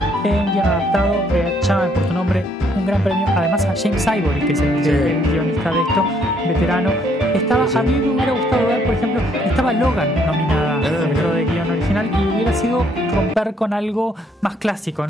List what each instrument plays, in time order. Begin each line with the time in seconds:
Already playing: steel-string acoustic guitar G2 D3, clean electric guitar A5
0.00 steel-string acoustic guitar F3 B3 D4 G4
0.14 steel-string acoustic guitar F3 B3 D4 G4, clean electric guitar B5, muted upright bass stroke
0.30 upright bass D2, steel-string acoustic guitar F3 B3 D4 G4, clean electric guitar A5
0.47 steel-string acoustic guitar F3 B3 D4 G4, clean electric guitar G5, muted upright bass stroke
0.63 upright bass D2, steel-string acoustic guitar G2 D3 F3 B3 D4 G4, clean electric guitar E5
0.80 steel-string acoustic guitar F3 B3 D4 G4, clean electric guitar G5, muted upright bass stroke
0.96 upright bass B1, steel-string acoustic guitar F3 B3 D4 G4, clean electric guitar E5
1.12 steel-string acoustic guitar F3 B3 D4 G4, clean electric guitar D5, muted upright bass stroke
1.29 upright bass C2, steel-string acoustic guitar C3 G3 A#3 E4 G4, clean electric guitar C5
1.45 steel-string acoustic guitar A#3 E4 G4, clean electric guitar C5
1.62 upright bass G2, steel-string acoustic guitar G3 A#3 E4 G4
1.78 steel-string acoustic guitar A#3 E4 G4, muted upright bass stroke
1.95 upright bass G2, steel-string acoustic guitar C3 G3 A#3 E4 G4
2.11 steel-string acoustic guitar A#3 E4 G4, muted upright bass stroke
2.27 upright bass G2, steel-string acoustic guitar G3 A#3 E4 G4
2.44 steel-string acoustic guitar A#3 E4 G4, muted upright bass stroke
2.60 upright bass C2, steel-string acoustic guitar C3 G3 A#3 E4 G4
2.77 steel-string acoustic guitar A#3 E4 G4, muted upright bass stroke
2.93 upright bass G2, steel-string acoustic guitar G3 A#3 E4 G4
3.09 steel-string acoustic guitar A#3 E4 G4, clean electric guitar A5, muted upright bass stroke
3.26 upright bass G2, steel-string acoustic guitar C3 G3 A#3 E4 G4, clean electric guitar G5
3.43 steel-string acoustic guitar A#3 E4 G4, clean electric guitar E5, muted upright bass stroke
3.59 upright bass G2, steel-string acoustic guitar G3 A#3 E4 G4, clean electric guitar D5
3.75 steel-string acoustic guitar A#3 E4 G4, clean electric guitar C5, muted upright bass stroke
3.92 upright bass G1, steel-string acoustic guitar G2 D3 F3 B3 F4 G4, clean electric guitar G2 D3 A4
4.08 clean electric guitar G2 D3 G4, steel-string acoustic guitar F3 B3 F4 G4, muted upright bass stroke
4.24 upright bass D2, clean electric guitar G2 E3 E4, steel-string acoustic guitar F3 B3 F4 G4
4.41 clean electric guitar G2 E3 D4, steel-string acoustic guitar F3 B3 F4 G4, muted upright bass stroke
4.57 upright bass D2, clean electric guitar G2 D3 D4, steel-string acoustic guitar G2 D3 F3 B3 F4 G4
4.74 clean electric guitar G2 D3, steel-string acoustic guitar F3 B3 F4 G4, muted upright bass stroke
4.90 upright bass D2, clean electric guitar G2 E3, steel-string acoustic guitar F3 B3 F4 G4
5.07 clean electric guitar G2 E3, steel-string acoustic guitar F3 B3 F4 G4, muted upright bass stroke
5.23 upright bass D2, clean electric guitar D3 A3, steel-string acoustic guitar D3 F#3 C4 D4 A4
5.40 clean electric guitar D3 A3, steel-string acoustic guitar C4 D4 A4, muted upright bass stroke
5.56 upright bass A2, clean electric guitar D3 B3, steel-string acoustic guitar F#3 C4 D4 A4
5.72 clean electric guitar D3 B3 C6, steel-string acoustic guitar C4 D4 A4, muted upright bass stroke
5.88 upright bass A2, steel-string acoustic guitar D3 F#3 C4 D4 A4, clean electric guitar D3 A3 A#5
6.05 clean electric guitar D3 A3 F5, steel-string acoustic guitar C4 D4 A4, muted upright bass stroke
6.21 upright bass A2, clean electric guitar D3 B3 A#5, steel-string acoustic guitar F#3 C4 D4 A4
6.37 clean electric guitar D3 B3 F5, steel-string acoustic guitar C4 D4 A4, muted upright bass stroke
6.54 upright bass D2, steel-string acoustic guitar D3 F#3 C4 D4 A4, clean electric guitar D3 A3 D5
6.70 clean electric guitar D3 A3 F5, steel-string acoustic guitar C4 D4 A4, muted upright bass stroke
6.87 upright bass A2, clean electric guitar D3 B3 D5, steel-string acoustic guitar F#3 C4 D4 A4
7.03 clean electric guitar D3 B3 C5, steel-string acoustic guitar C4 D4 A4, muted upright bass stroke
7.20 upright bass A2, steel-string acoustic guitar D3 F#3 C4 D4 A4, clean electric guitar D3 A3 D5
7.36 clean electric guitar D3 A3 A4, steel-string acoustic guitar C4 D4 A4, muted upright bass stroke
7.53 upright bass A2, clean electric guitar D3 B3, steel-string acoustic guitar F#3 C4 D4 A4
7.70 clean electric guitar D3 B3, steel-string acoustic guitar C4 D4 A4, muted upright bass stroke
7.86 upright bass D2, steel-string acoustic guitar D3 F#3 C4 D4 A4, clean electric guitar D3 A3
8.02 clean electric guitar D3 A3, steel-string acoustic guitar C4 D4 A4, muted upright bass stroke
8.18 upright bass A2, clean electric guitar D3 B3 C5 A5, steel-string acoustic guitar F#3 C4 D4 A4
8.35 clean electric guitar D3 B3 C5 A5, steel-string acoustic guitar C4 D4 A4, muted upright bass stroke
8.52 upright bass A2, clean electric guitar D3 A3 C5 E5, steel-string acoustic guitar D3 F#3 C4 D4 A4
8.68 clean electric guitar D3 A3 C5 E5, steel-string acoustic guitar C4 D4 A4, muted upright bass stroke
8.85 upright bass F#1, clean electric guitar D3 B3 F#5, steel-string acoustic guitar F#3 C4 D4 A4
9.01 clean electric guitar D3 B3, steel-string acoustic guitar C4 D4 A4, muted upright bass stroke
9.17 upright bass G1, steel-string acoustic guitar G2 D3 F3 B3 D4 G4, clean electric guitar G2 D3
9.34 clean electric guitar G2 D3 D5 F5, steel-string acoustic guitar F3 B3 D4 G4, muted upright bass stroke
9.50 upright bass D2, clean electric guitar G2 E3 F4 D5, steel-string acoustic guitar F3 B3 D4 G4
9.66 clean electric guitar G2 E3 F5, steel-string acoustic guitar F3 B3 D4 G4, muted upright bass stroke
9.83 upright bass D2, steel-string acoustic guitar G2 D3 F3 B3 D4 G4, clean electric guitar G2 D3
9.99 clean electric guitar G2 D3 D5, steel-string acoustic guitar F3 B3 D4 G4, muted upright bass stroke
10.16 upright bass D2, clean electric guitar G2 E3 E5, steel-string acoustic guitar F3 B3 D4 G4
10.32 clean electric guitar G2 E3 A5, steel-string acoustic guitar F3 B3 D4 G4
10.48 upright bass D2, steel-string acoustic guitar D3 F#3 C4 D4 A4, clean electric guitar D3 A3 B5
10.65 clean electric guitar D3 A3 A5, steel-string acoustic guitar C4 D4 A4, muted upright bass stroke
10.81 upright bass A2, clean electric guitar D3 B3, steel-string acoustic guitar F#3 C4 D4 A4
10.97 clean electric guitar D3 B3, steel-string acoustic guitar C4 D4 A4, muted upright bass stroke
11.14 upright bass A2, steel-string acoustic guitar D3 F#3 C4 D4 A4, clean electric guitar D3 A3
11.30 clean electric guitar D3 A3, steel-string acoustic guitar C4 D4 A4, muted upright bass stroke
11.47 upright bass A2, clean electric guitar D3 B3, steel-string acoustic guitar F#3 C4 D4 A4
11.64 clean electric guitar D3 B3, steel-string acoustic guitar C4 D4 A4, muted upright bass stroke
11.81 upright bass G1, steel-string acoustic guitar G2 D3 F3 B3 D4 G4, clean electric guitar G2 D3
11.97 clean electric guitar G2 D3, steel-string acoustic guitar F3 B3 D4 G4
12.13 upright bass D2, clean electric guitar G2 E3 G4, steel-string acoustic guitar F3 B3 D4 G4
12.30 clean electric guitar G2 E3 E4, steel-string acoustic guitar F3 B3 D4 G4, muted upright bass stroke
12.46 upright bass D2, clean electric guitar G2 D3 F4, steel-string acoustic guitar G2 D3 F3 B3 D4 G4
12.62 clean electric guitar G2 D3, steel-string acoustic guitar F3 B3 D4 G4, muted upright bass stroke
12.78 upright bass D2, clean electric guitar G2 E3, steel-string acoustic guitar F3 B3 D4 G4
12.95 clean electric guitar G2 E3 F4, steel-string acoustic guitar F3 B3 D4 G4, muted upright bass stroke
13.12 upright bass G1, steel-string acoustic guitar G2 D3 F3 B3 D4 G4, clean electric guitar G2 D3 E4
13.29 clean electric guitar G2 D3 D4, steel-string acoustic guitar B3 D4 G4, muted upright bass stroke